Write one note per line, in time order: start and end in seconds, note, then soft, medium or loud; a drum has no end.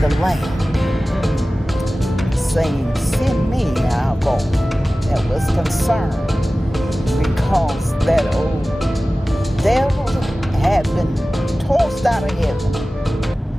0.00 0.39 F3 medium
0.00 0.39 C4 medium
0.00 0.39 E4 medium
0.00 0.39 A4 medium
0.00 noise sweep medium
0.10 kick medium
0.10 cross-stick medium
0.10 shaker medium
0.29 0.40 F1 medium
0.29 shaker medium
0.43 0.72 F3 medium
0.43 0.72 C4 medium
0.43 0.72 E4 medium
0.43 0.72 A4 medium
0.43 cross-stick medium
0.59 0.71 G1 medium
0.59 cross-stick medium
0.59 shaker soft
0.74 1.13 A1 loud
0.74 0.99 G3 medium
0.74 0.99 C4 medium
0.74 0.99 E4 medium
0.74 0.99 A4 loud
0.74 0.90 C5 loud
0.74 kick loud
0.74 crash loud
1.06 1.21 D5 medium
1.06 shaker medium
1.23 1.60 A1 medium
1.23 1.66 G3 medium
1.23 1.66 C4 medium
1.23 1.66 E4 medium
1.23 1.66 A4 medium
1.23 1.36 C5 medium
1.23 cross-stick loud
1.23 shaker medium
1.38 shaker medium
1.69 1.98 G3 medium
1.69 1.98 C4 medium
1.69 1.98 E4 medium
1.69 1.99 A4 medium
1.69 1.84 C5 medium
1.69 kick loud
1.69 cross-stick medium
1.69 open hi-hat medium
1.69 shaker medium
1.87 shaker medium
2.00 2.40 B1 loud
2.00 2.25 F#3 loud
2.00 2.25 B3 medium
2.00 2.25 D4 medium
2.00 2.25 A4 loud
2.00 2.16 A4 medium
2.00 hi-hat pedal medium
2.00 shaker medium
2.18 mid tom medium
2.32 2.47 B4 medium
2.32 kick loud
2.32 shaker medium
2.49 2.61 G1 medium
2.49 2.72 F#3 medium
2.49 2.73 B3 medium
2.49 2.73 D4 medium
2.49 2.73 A4 medium
2.49 shaker medium
2.63 cross-stick medium
2.63 shaker medium
2.82 2.94 D5 medium
2.95 3.21 A1 loud
2.95 3.20 G3 medium
2.95 3.20 C4 medium
2.95 3.20 E4 medium
2.95 3.20 A4 medium
2.95 cross-stick medium
2.95 shaker medium
3.12 3.25 C5 medium
3.12 cross-stick medium
3.12 mid tom medium
3.12 shaker medium
3.27 3.66 A1 loud
3.27 3.51 G3 medium
3.27 3.51 C4 medium
3.27 3.52 E4 medium
3.27 3.52 A4 loud
3.27 3.42 C5 loud
3.27 kick loud
3.27 shaker medium
3.59 3.74 D5 medium
3.59 shaker medium
3.76 4.13 A1 medium
3.76 4.18 G3 medium
3.76 4.18 C4 medium
3.76 4.18 E4 medium
3.76 4.18 A4 medium
3.76 3.88 E5 medium
3.76 cross-stick medium
3.76 shaker medium
3.90 shaker medium
4.21 4.51 G3 medium
4.21 4.51 C4 medium
4.21 4.51 E4 medium
4.21 4.51 A4 medium
4.21 4.37 D5 medium
4.21 kick loud
4.21 open hi-hat medium
4.21 shaker medium
4.39 shaker medium
4.53 4.92 F1 loud
4.53 4.78 F3 medium
4.53 4.78 C4 medium
4.53 4.78 E4 medium
4.53 4.78 A4 loud
4.53 5.00 E5 loud
4.53 kick loud
4.53 hi-hat pedal medium
4.53 shaker medium
4.71 mid tom medium
4.85 kick loud
4.85 mid tom medium
4.85 shaker medium
5.02 5.14 E1 medium
5.02 5.44 F3 medium
5.02 5.44 C4 medium
5.02 5.45 E4 medium
5.02 5.45 A4 medium
5.02 shaker medium
5.16 cross-stick medium
5.16 shaker medium
5.35 5.46 G5 medium
5.48 5.73 G1 medium
5.48 5.77 F3 medium
5.48 5.77 C4 medium
5.48 5.77 E4 medium
5.48 5.77 A4 medium
5.48 cross-stick medium
5.48 shaker medium
5.65 5.78 F5 medium
5.65 cross-stick medium
5.65 mid tom loud
5.65 shaker medium
5.79 6.19 A1 loud
5.79 6.04 G3 loud
5.79 6.04 C4 medium
5.79 6.04 E4 medium
5.79 6.04 A4 loud
5.79 5.95 C5 loud
5.79 kick loud
5.79 shaker medium
6.11 6.26 D5 medium
6.11 shaker medium
6.28 6.65 A1 medium
6.28 6.71 G3 medium
6.28 6.71 C4 medium
6.28 6.71 E4 medium
6.28 6.71 A4 medium
6.28 6.41 C5 medium
6.28 cross-stick loud
6.28 shaker medium
6.43 shaker medium
6.74 7.04 G3 medium
6.74 7.04 C4 medium
6.74 7.04 E4 medium
6.74 7.04 A4 medium
6.74 6.90 C5 medium
6.74 kick loud
6.74 cross-stick loud
6.74 open hi-hat medium
6.74 shaker medium
6.92 shaker loud
7.05 7.45 B1 loud
7.05 7.30 F#3 medium
7.05 7.30 B3 medium
7.05 7.30 D4 medium
7.05 7.30 A4 loud
7.05 7.21 A4 medium
7.05 hi-hat pedal medium
7.05 shaker medium
7.24 mid tom medium
7.37 7.53 B4 medium
7.37 kick loud
7.37 mid tom medium
7.37 shaker medium
7.54 7.66 G1 medium
7.54 7.78 F#3 medium
7.54 7.78 B3 medium
7.54 7.78 D4 medium
7.54 7.78 A4 medium
7.54 shaker medium
7.68 cross-stick medium
7.68 shaker medium
7.87 7.99 D5 medium
8.00 8.26 A1 loud
8.00 8.25 G3 medium
8.00 8.25 C4 medium
8.00 8.25 E4 medium
8.00 8.25 A4 medium
8.00 cross-stick medium
8.00 shaker medium
8.17 8.30 C5 medium
8.17 cross-stick medium
8.17 mid tom medium
8.17 shaker medium
8.32 8.71 A1 loud
8.32 8.56 G3 loud
8.32 8.57 C4 medium
8.32 8.57 E4 medium
8.32 8.57 A4 loud
8.32 8.47 C5 loud
8.32 kick loud
8.32 shaker medium
8.64 8.79 D5 medium
8.64 shaker medium
8.81 9.18 A1 medium
8.81 9.23 G3 medium
8.81 9.23 C4 medium
8.81 9.24 E4 medium
8.81 9.24 A4 medium
8.81 8.94 E5 medium
8.81 cross-stick loud
8.81 shaker medium
8.95 shaker medium
9.27 9.56 G3 medium
9.27 9.56 C4 medium
9.27 9.56 E4 medium
9.27 9.56 A4 medium
9.27 9.42 D5 medium
9.27 kick loud
9.27 open hi-hat medium
9.27 shaker medium
9.44 shaker medium
9.58 9.98 F1 loud
9.58 9.83 F3 medium
9.58 9.83 C4 medium
9.58 9.83 E4 medium
9.58 9.83 A4 loud
9.58 10.05 C5 loud
9.58 kick loud
9.58 hi-hat pedal medium
9.58 shaker medium
9.76 mid tom medium
9.90 kick loud
9.90 shaker medium
10.07 10.19 E1 medium
10.07 10.50 F3 medium
10.07 10.50 C4 medium
10.07 10.50 E4 medium
10.07 10.50 A4 medium
10.07 cross-stick medium
10.07 shaker medium
10.22 snare medium
10.43 mid tom medium
10.53 10.78 G1 loud
10.53 10.82 F3 medium
10.53 10.83 C4 medium
10.53 10.83 E4 medium
10.53 10.83 A4 medium
10.64 floor tom loud
10.84 11.24 A1 loud
10.84 11.09 G3 loud
10.84 11.09 C4 medium
10.84 11.09 E4 medium
10.84 11.09 A4 loud
10.84 11.00 C5 loud
10.84 kick loud
10.84 hi-hat pedal medium
10.84 shaker medium
11.16 11.32 D5 medium
11.16 shaker medium
11.33 11.70 A1 medium
11.33 11.76 G3 medium
11.33 11.76 C4 medium
11.33 11.76 E4 medium
11.33 11.76 A4 medium
11.33 11.46 C5 medium
11.33 cross-stick loud
11.33 shaker medium
11.48 shaker medium
11.79 12.09 G3 medium
11.79 12.09 C4 medium
11.79 12.09 E4 medium
11.79 12.09 A4 medium
11.79 11.95 C5 medium
11.79 kick medium
11.79 cross-stick medium
11.79 open hi-hat medium
11.79 shaker medium
11.97 shaker medium
12.11 12.50 B1 loud
12.11 12.36 F#3 loud
12.11 12.36 B3 medium
12.11 12.36 D4 medium
12.11 12.36 A4 loud
12.11 12.26 A4 loud
12.11 hi-hat pedal medium
12.11 shaker medium
12.29 mid tom medium
12.43 12.58 B4 medium
12.43 kick loud
12.43 mid tom medium
12.43 shaker medium
12.59 12.71 G1 medium
12.59 12.83 F#3 medium
12.59 12.83 B3 medium
12.59 12.83 D4 medium
12.59 12.83 A4 medium
12.59 shaker medium
12.73 cross-stick medium
12.73 shaker medium
12.92 13.04 D5 medium
13.05 13.31 A1 loud
13.05 13.30 G3 medium
13.05 13.30 C4 medium
13.05 13.30 E4 medium
13.05 13.30 A4 medium
13.05 cross-stick medium
13.05 shaker medium
13.22 13.34 C5 medium
13.22 cross-stick medium
13.22 mid tom loud
13.22 shaker medium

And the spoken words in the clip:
the Lamb, mm, saying, Send me, I'll go. That was concerned because that old devil had been tossed out of heaven